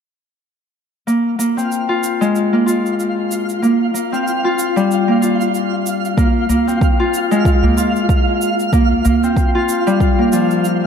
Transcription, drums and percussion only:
1.08 cabasa soft
1.40 cabasa medium
1.59 cabasa soft
1.72 cabasa soft
2.04 cabasa medium
2.22 cabasa soft
2.36 cabasa soft
2.68 cabasa medium
2.86 cabasa soft
3.00 cabasa soft
3.31 cabasa medium
3.49 cabasa soft
3.64 cabasa soft
3.95 cabasa medium
4.14 cabasa soft
4.28 cabasa soft
4.59 cabasa medium
4.77 cabasa soft
4.91 cabasa soft
5.23 cabasa medium
5.41 cabasa soft
5.55 cabasa soft
5.86 cabasa medium
6.05 cabasa soft
6.18 kick medium
6.18 cabasa soft
6.49 udu medium
6.49 cabasa medium
6.69 cabasa soft
6.81 kick loud
6.81 cabasa soft
7.14 cabasa medium
7.32 cabasa soft
7.45 kick loud
7.45 cabasa soft
7.63 udu medium
7.78 cabasa medium
7.96 cabasa soft
8.09 kick loud
8.09 cabasa soft
8.42 cabasa medium
8.59 cabasa soft
8.73 kick medium
8.73 cabasa soft
8.91 udu medium
9.05 udu medium
9.05 cabasa medium
9.24 cabasa soft
9.37 kick medium
9.37 cabasa soft
9.69 cabasa medium
9.87 cabasa soft
10.00 kick loud
10.00 cabasa soft
10.33 cabasa medium
10.51 cabasa soft
10.65 cabasa soft

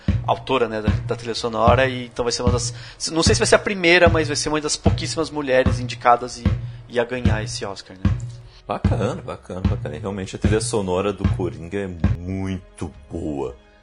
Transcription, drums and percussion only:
0.08 kick medium
0.88 kick medium
1.67 kick medium
2.47 kick medium
3.26 kick medium
4.06 kick medium
4.86 kick medium
5.66 kick medium
6.45 kick medium
7.25 kick medium
8.05 kick medium
8.85 kick medium
9.65 kick medium
10.44 kick medium
11.24 kick medium
12.04 kick medium

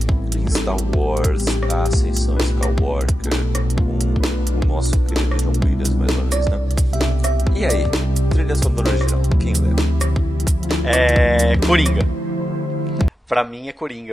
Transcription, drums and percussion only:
0.01 closed hi-hat soft
0.09 kick loud
0.32 closed hi-hat medium
0.47 kick medium
0.55 snare loud
0.78 closed hi-hat medium
0.93 kick loud
1.17 closed hi-hat soft
1.24 kick loud
1.24 closed hi-hat medium
1.40 closed hi-hat soft
1.47 snare loud
1.63 cross-stick medium
1.70 closed hi-hat medium
1.86 closed hi-hat soft
1.93 kick loud
2.17 closed hi-hat medium
2.40 snare loud
2.63 cross-stick medium
2.63 closed hi-hat medium
2.78 kick loud
3.01 closed hi-hat soft
3.09 kick loud
3.09 closed hi-hat medium
3.24 closed hi-hat soft
3.32 snare loud
3.55 cross-stick medium
3.55 closed hi-hat medium
3.70 closed hi-hat soft
3.78 kick loud
4.01 closed hi-hat medium
4.16 kick medium
4.23 snare loud
4.47 closed hi-hat medium
4.62 kick loud
4.86 closed hi-hat soft
4.93 kick loud
4.93 closed hi-hat medium
5.09 closed hi-hat soft
5.16 snare loud
5.31 cross-stick medium
5.39 closed hi-hat medium
5.54 closed hi-hat soft
5.62 kick loud
5.85 closed hi-hat medium
5.85 cabasa medium
6.09 snare loud
6.32 cross-stick medium
6.32 closed hi-hat medium
6.32 cabasa medium
6.47 kick loud
6.71 closed hi-hat soft
6.77 kick loud
6.77 closed hi-hat soft
6.77 cabasa medium
6.93 closed hi-hat soft
7.01 snare loud
7.24 cross-stick medium
7.24 closed hi-hat soft
7.24 cabasa medium
7.40 closed hi-hat soft
7.47 kick loud
7.70 closed hi-hat medium
7.70 cabasa medium
7.85 kick medium
7.93 snare loud
8.16 closed hi-hat medium
8.16 cabasa medium
8.31 kick loud
8.55 closed hi-hat soft
8.62 kick loud
8.62 closed hi-hat medium
8.62 cabasa medium
8.78 closed hi-hat soft
8.86 snare medium
9.01 cross-stick medium
9.09 closed hi-hat medium
9.09 cabasa medium
9.24 closed hi-hat soft
9.32 kick loud
9.55 closed hi-hat medium
9.55 cabasa medium
9.78 snare loud
10.01 cross-stick medium
10.01 closed hi-hat medium
10.01 cabasa medium
10.16 kick loud
10.40 closed hi-hat soft
10.47 kick loud
10.47 closed hi-hat medium
10.47 cabasa medium
10.63 closed hi-hat soft
10.71 snare medium
10.93 cross-stick medium
10.93 closed hi-hat medium
10.93 cabasa medium
11.09 closed hi-hat soft
11.16 kick loud
11.39 closed hi-hat medium
11.39 cabasa medium
11.54 kick medium
11.62 snare loud
11.86 cross-stick medium
11.86 closed hi-hat medium
11.86 cabasa medium
12.01 kick loud
13.01 kick loud

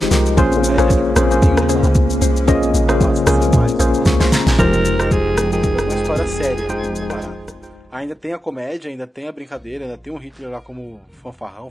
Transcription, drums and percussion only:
0.11 snare medium
0.11 high conga medium
0.11 shaker loud
0.26 shaker medium
0.37 kick loud
0.37 low conga medium
0.37 shaker medium
0.52 high conga medium
0.52 shaker medium
0.64 shaker loud
0.78 cross-stick medium
0.78 shaker medium
0.90 kick medium
0.90 low conga medium
0.90 shaker medium
1.16 cross-stick loud
1.16 high conga medium
1.16 low conga medium
1.16 shaker loud
1.31 shaker medium
1.42 kick loud
1.42 low conga medium
1.42 shaker medium
1.57 cross-stick loud
1.57 high conga medium
1.57 shaker medium
1.69 shaker medium
1.83 shaker medium
1.95 kick loud
1.95 high conga medium
1.95 shaker medium
2.10 shaker medium
2.21 high conga medium
2.21 shaker loud
2.37 shaker medium
2.48 kick loud
2.48 low conga medium
2.48 shaker medium
2.63 high conga medium
2.63 shaker medium
2.75 shaker medium
2.89 cross-stick medium
2.89 shaker medium
3.01 kick medium
3.01 low conga medium
3.01 shaker medium
3.16 shaker soft
3.27 cross-stick loud
3.27 high conga medium
3.27 low conga medium
3.27 shaker loud
3.42 shaker medium
3.53 kick loud
3.53 low conga medium
3.53 shaker medium
3.68 high conga medium
3.68 shaker medium
3.80 shaker medium
3.94 shaker medium
4.05 kick medium
4.05 snare medium
4.05 high conga medium
4.05 shaker medium
4.21 snare medium
4.21 shaker medium
4.32 snare medium
4.32 high conga medium
4.32 shaker loud
4.47 snare medium
4.47 shaker medium
4.59 kick loud
4.59 low conga medium
4.59 shaker medium
4.73 high conga medium
4.73 shaker medium
4.85 shaker medium
5.00 cross-stick medium
5.00 shaker medium
5.11 kick medium
5.11 low conga medium
5.11 shaker medium
5.37 cross-stick loud
5.37 high conga medium
5.37 low conga medium
5.37 shaker loud
5.52 shaker medium
5.63 kick loud
5.63 low conga medium
5.63 shaker medium
5.78 cross-stick loud
5.78 high conga medium
5.78 shaker medium
5.90 shaker medium
6.05 shaker medium
6.16 kick medium
6.16 high conga medium
6.16 shaker medium
6.31 shaker medium
6.43 shaker medium
6.58 shaker medium
6.69 low conga medium
6.69 shaker medium
6.84 high conga medium
6.84 shaker medium
6.96 shaker medium
7.10 cross-stick medium
7.10 shaker medium
7.22 low conga medium
7.22 shaker medium
7.48 cross-stick medium
7.48 high conga medium
7.48 low conga medium
7.48 shaker medium
7.63 shaker medium

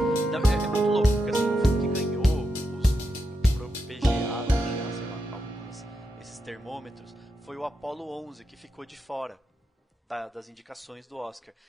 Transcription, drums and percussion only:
0.15 closed hi-hat medium
0.45 kick medium
0.45 closed hi-hat medium
0.60 closed hi-hat soft
0.75 closed hi-hat medium
1.05 kick medium
1.05 closed hi-hat medium
1.35 closed hi-hat medium
1.65 kick medium
1.65 closed hi-hat medium
1.95 closed hi-hat medium
2.25 kick medium
2.25 closed hi-hat medium
2.55 closed hi-hat medium
2.84 kick medium
2.84 closed hi-hat medium
2.99 closed hi-hat soft
3.15 closed hi-hat soft
3.44 kick medium
3.44 closed hi-hat medium
3.75 closed hi-hat medium
4.05 kick medium
4.05 ride medium
4.50 kick medium
4.50 ride medium

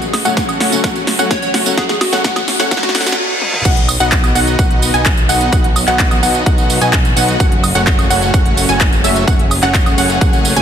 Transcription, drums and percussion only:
0.02 closed hi-hat soft
0.02 tambourine soft
0.14 snare medium
0.14 open hi-hat loud
0.14 high woodblock medium
0.25 closed hi-hat soft
0.25 tambourine medium
0.37 kick loud
0.37 snare medium
0.37 closed hi-hat medium
0.37 tambourine medium
0.49 closed hi-hat soft
0.49 tambourine soft
0.49 high woodblock medium
0.60 snare medium
0.60 open hi-hat loud
0.72 closed hi-hat soft
0.72 tambourine medium
0.84 kick loud
0.84 snare medium
0.84 closed hi-hat medium
0.84 tambourine medium
0.96 closed hi-hat soft
0.96 tambourine soft
1.07 snare medium
1.07 open hi-hat loud
1.19 closed hi-hat soft
1.19 tambourine medium
1.31 kick loud
1.31 snare medium
1.31 closed hi-hat medium
1.31 tambourine medium
1.42 closed hi-hat soft
1.42 tambourine soft
1.54 snare medium
1.54 open hi-hat loud
1.66 closed hi-hat soft
1.66 tambourine medium
1.78 kick loud
1.78 snare medium
1.78 closed hi-hat medium
1.78 tambourine medium
1.89 snare medium
1.89 closed hi-hat soft
1.89 tambourine soft
2.01 snare medium
2.01 open hi-hat loud
2.01 high woodblock medium
2.13 snare medium
2.13 closed hi-hat soft
2.13 tambourine medium
2.24 kick loud
2.24 snare loud
2.24 closed hi-hat medium
2.24 tambourine medium
2.36 snare medium
2.36 closed hi-hat soft
2.36 tambourine soft
2.36 high woodblock medium
2.48 snare loud
2.48 open hi-hat loud
2.60 snare medium
2.60 closed hi-hat soft
2.60 tambourine medium
2.71 kick loud
2.71 snare loud
2.71 closed hi-hat medium
2.71 tambourine medium
2.77 snare medium
2.83 snare medium
2.83 closed hi-hat soft
2.83 tambourine soft
2.89 snare medium
2.95 snare loud
2.95 open hi-hat loud
3.01 snare medium
3.07 snare medium
3.07 closed hi-hat soft
3.07 tambourine medium
3.12 snare medium
3.42 high tom medium
3.53 mid tom medium
3.65 kick loud
3.65 closed hi-hat medium
3.65 crash loud
3.65 tambourine soft
3.77 closed hi-hat soft
3.89 open hi-hat loud
3.89 tambourine medium
3.89 high woodblock medium
4.00 closed hi-hat soft
4.00 tambourine soft
4.12 kick loud
4.12 clap loud
4.12 closed hi-hat medium
4.12 tambourine soft
4.24 closed hi-hat soft
4.24 tambourine soft
4.24 high woodblock medium
4.35 open hi-hat loud
4.35 tambourine medium
4.47 closed hi-hat soft
4.47 tambourine soft
4.59 kick loud
4.59 closed hi-hat medium
4.59 tambourine soft
4.71 closed hi-hat soft
4.82 open hi-hat loud
4.82 tambourine medium
4.94 closed hi-hat soft
4.94 tambourine soft
5.06 kick loud
5.06 clap loud
5.06 closed hi-hat medium
5.06 tambourine soft
5.17 closed hi-hat soft
5.17 tambourine soft
5.29 open hi-hat loud
5.29 tambourine medium
5.41 closed hi-hat soft
5.41 tambourine soft
5.53 kick loud
5.53 closed hi-hat medium
5.53 tambourine soft
5.64 closed hi-hat soft
5.76 open hi-hat loud
5.76 tambourine medium
5.76 high woodblock medium
5.88 clap soft
5.88 closed hi-hat soft
5.88 tambourine soft
5.99 kick loud
5.99 clap loud
5.99 closed hi-hat medium
5.99 tambourine soft
6.11 closed hi-hat soft
6.11 tambourine soft
6.11 high woodblock medium
6.23 open hi-hat loud
6.23 tambourine medium
6.35 closed hi-hat soft
6.35 tambourine soft
6.46 kick loud
6.46 closed hi-hat medium
6.46 tambourine soft
6.58 closed hi-hat soft
6.58 tambourine soft
6.70 open hi-hat loud
6.70 tambourine medium
6.81 closed hi-hat soft
6.81 tambourine soft
6.93 kick loud
6.93 clap loud
6.93 closed hi-hat medium
6.93 tambourine soft
7.05 closed hi-hat soft
7.05 tambourine soft
7.17 open hi-hat loud
7.17 tambourine medium
7.28 closed hi-hat soft
7.28 tambourine soft
7.40 kick loud
7.40 closed hi-hat medium
7.40 tambourine soft
7.52 closed hi-hat soft
7.64 open hi-hat loud
7.64 tambourine medium
7.64 high woodblock medium
7.75 closed hi-hat soft
7.75 tambourine soft
7.87 kick loud
7.87 clap loud
7.87 closed hi-hat medium
7.87 tambourine soft
7.99 closed hi-hat soft
7.99 tambourine soft
7.99 high woodblock medium
8.10 open hi-hat loud
8.10 tambourine medium
8.22 closed hi-hat soft
8.22 tambourine soft
8.34 kick loud
8.34 closed hi-hat medium
8.34 tambourine soft
8.46 closed hi-hat soft
8.57 open hi-hat loud
8.57 tambourine medium
8.69 closed hi-hat soft
8.69 tambourine soft
8.81 kick loud
8.81 clap loud
8.81 closed hi-hat medium
8.81 tambourine soft
8.93 closed hi-hat soft
8.93 tambourine soft
9.04 open hi-hat loud
9.04 tambourine medium
9.16 closed hi-hat soft
9.16 tambourine soft
9.28 kick loud
9.28 closed hi-hat medium
9.28 tambourine soft
9.39 closed hi-hat soft
9.51 open hi-hat loud
9.51 tambourine medium
9.51 high woodblock medium
9.63 clap soft
9.63 closed hi-hat soft
9.63 tambourine soft
9.74 kick loud
9.74 clap loud
9.74 closed hi-hat medium
9.74 tambourine soft
9.86 closed hi-hat soft
9.86 tambourine soft
9.86 high woodblock medium
9.98 open hi-hat loud
9.98 tambourine medium
10.10 closed hi-hat soft
10.10 tambourine soft
10.21 kick loud
10.21 closed hi-hat medium
10.21 tambourine soft
10.33 closed hi-hat soft
10.33 tambourine soft
10.45 open hi-hat loud
10.45 tambourine medium
10.57 closed hi-hat soft
10.57 tambourine soft

